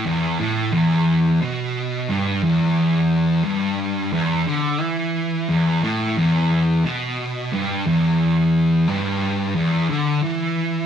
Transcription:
\new Staff \with { instrumentName = "Distorted electric guitar" } { \clef bass \time 4/4 \key e \minor \tempo 4 = 88 e,8 a,8 e,4 b,4 g,8 e,8~ | e,4 g,4 e,8 d8 e4 | e,8 a,8 e,4 b,4 g,8 e,8~ | e,4 g,4 e,8 d8 e4 | }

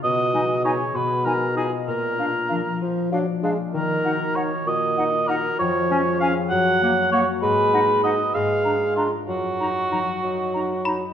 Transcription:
<<
  \new Staff \with { instrumentName = "Xylophone" } { \time 6/8 \key ees \minor \tempo 4. = 65 r2. | r2. | r2. | r2. |
r2. | r2 r8 ces'''8 | }
  \new Staff \with { instrumentName = "Flute" } { \time 6/8 \key ees \minor r8 aes''8 aes''8 r8 aes''8 aes''8 | r8 f''8 f''8 r8 f''8 f''8 | r8 ges''8 ges''8 r8 ges''8 ges''8 | r8 aes''8 aes''8 r8 ges''8 ges''8 |
r8 ges''8 ges''8 r8 bes''8 bes''8 | r8 bes''8 bes''8 r8 bes''8 bes''8 | }
  \new Staff \with { instrumentName = "Cor anglais" } { \time 6/8 \key ees \minor ees''4 des''8 ces''8 bes'8 aes'8 | bes'4. r4. | bes'4 des''8 ees''4 bes'8 | des''4 f''8 ges''4 des''8 |
ces''4 ees''8 f''4 f'8 | ges'2~ ges'8 r8 | }
  \new Staff \with { instrumentName = "Harp" } { \time 6/8 \key ees \minor ces8 aes8 <aes' ces''>8 ces8 aes8 <f' ees''>8 | bes,8 f'8 f8 f'8 d''8 f'8 | ees8 ges'8 ees'8 ges'8 ees''8 ges'8 | f,8 aes8 <aes' des''>8 ges,8 bes8 <ges' des''>8 |
aes,8 ees'8 <ges' ces''>8 aes,8 d'8 <f' bes'>8 | ges,8 ees'8 ges8 ees'8 bes'8 ees'8 | }
  \new Staff \with { instrumentName = "Clarinet" } { \time 6/8 \key ees \minor r8 ees'8 ees'8 r8 ees'8 ees'8 | r8 d'8 d'8 r8 d'8 d'8 | r8 ees'8 ees'8 r8 ees'8 ees'8 | r8 des'8 des'8 r8 bes8 bes8 |
r8 ees'8 ees'8 r8 d'8 d'8 | r8 ees'8 ees'8 r8 ees'8 ees'8 | }
  \new Staff \with { instrumentName = "Bassoon" } { \clef bass \time 6/8 \key ees \minor ces4. ces4. | bes,4. f8 ges8 aes8 | ees4. bes,4. | f4. ges4. |
aes4. aes4. | ges4. ges4. | }
>>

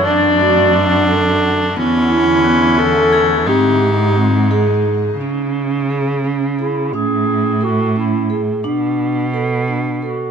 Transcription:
<<
  \new Staff \with { instrumentName = "Crotales" } { \time 5/8 \key cis \phrygian \tempo 4 = 87 <cis''' e''' gis''' a'''>4 r4. | r4 fis'''4 gis'''8~ | gis'''8 r2 | r2 r8 |
r2 r8 | r2 r8 | }
  \new Staff \with { instrumentName = "Clarinet" } { \time 5/8 \key cis \phrygian d''2 r8 | e'4. a'4 | g'4. r4 | r2 e'8 |
gis'4 fis'8 e'8. r16 | r2 fis'8 | }
  \new Staff \with { instrumentName = "Vibraphone" } { \time 5/8 \key cis \phrygian d'8 fis'8 d'8 a'4 | b8 e'8 b8 a'4 | bis8 g'8 bis8 gis'4 | cis'4 gis'8 cis'8 gis'8 |
cis'4 a'8 cis'8 gis'8 | d'4 a'8 d'8 a'8 | }
  \new Staff \with { instrumentName = "Viola" } { \time 5/8 \key cis \phrygian d'2~ d'8 | cis'2~ cis'8 | dis'2 r8 | r2 r8 |
r2 r8 | r2 r8 | }
  \new Staff \with { instrumentName = "Ambient pad" } { \time 5/8 \key cis \phrygian << { <d' fis'>2~ <d' fis'>8 | <a e'>2~ <a e'>8 | <gis dis'>2~ <gis dis'>8 | r2 r8 |
r2 r8 | r2 r8 | } \\ { d2~ d8~ | d2~ d8 | bis,2~ bis,8 | r2 r8 |
r2 r8 | r2 r8 | } >> }
  \new Staff \with { instrumentName = "Cello" } { \clef bass \time 5/8 \key cis \phrygian fis,2~ fis,8 | e,2~ e,8 | gis,2~ gis,8 | cis2~ cis8 |
a,2~ a,8 | b,2~ b,8 | }
>>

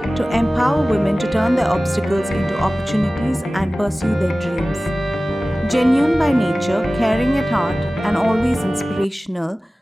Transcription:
<<
  \new Staff \with { instrumentName = "Tenor saxophone" } { \time 4/4 \key g \minor \tempo 4 = 106 ees'2 f'4. g'8~ | g'2~ g'8 r8 f'4 | g'2 bes'4 f'4 | g'2 bes'4 d'4 | }
  \new Staff \with { instrumentName = "Transistor combo organ" } { \time 4/4 \key g \minor r4 r16 <g c' f' bes'>8 r8. <g c' f' bes'>16 r16 <g c' f' g'>16 r8 <g c' f' bes'>16~ | <g c' f' bes'>8 r8. <g c' f' bes'>8 r8. <g c' f' g'>16 r16 <g c' f' bes'>16 r8 <g c' f' bes'>16 | r4 r16 <g c' f' bes'>8 r8. <g c' f' bes'>16 r16 <g c' f' bes'>16 r8 <g c' f' c''>16~ | <g c' f' c''>8 r8. <g c' f' bes'>8 r8. <g c' f' a'>16 r16 <g c' f' bes'>16 r8 <g c' f' bes'>16 | }
  \new Staff \with { instrumentName = "Clean electric guitar" } { \time 4/4 \key g \minor <ees bes c'>16 <bes c'>16 r4 <ees bes c'>16 r16 <ees bes c'>16 r8. <bes c'>16 r8 <bes c'>16 | <ees bes c'>16 c'16 r4 <ees bes c'>16 r16 <ees bes c'>16 r8. <ees bes c'>16 r8 <bes c'>16 | <f bes d'>16 d'16 r4 <f bes d'>16 r16 <f bes d'>16 r8. <f d'>16 r8 <bes d'>16 | <f bes d'>16 <bes d'>16 r4 <f bes d'>16 r16 <f bes d'>16 r8. <f bes>16 r8 <bes d'>16 | }
  \new Staff \with { instrumentName = "Bassoon" } { \clef bass \time 4/4 \key g \minor ees2 f4. g8~ | g2~ g8 r8 f4 | g2 bes4 f4 | g2 bes4 d4 | }
  \new Staff \with { instrumentName = "Clean electric guitar" } { \clef bass \time 4/4 \key g \minor g8 f8 d8 d8 f8 f8 d8 g8 | bes8 f8 d8 d8 f8 f8 d8 g8 | g8 f8 d8 d8 f8 f8 d8 g8 | g8 f8 d8 d8 f8 f8 d8 g8 | }
  \new Staff \with { instrumentName = "Fingered electric bass" } { \clef bass \time 4/4 \key g \minor f,,16 r16 f,,8 r16 f,16 ees,8 r16 f,16 r16 ees,16 f,8. r16 | f,,16 r16 f,,8 r16 f,16 ees,8 r16 f,16 r16 ees,16 f,8. r16 | g,,16 r16 g,,8 r16 g,16 f,,8 r16 g,16 r16 f,,16 g,8. r16 | g,,16 r16 g,,8 r16 g,16 f,,8 r16 g,16 r16 f,,16 g,8. r16 | }
>>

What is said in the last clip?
to empower women to turn their obstacles into opportunities and pursue their dreams. Genuine by nature, caring at heart, and always inspirational,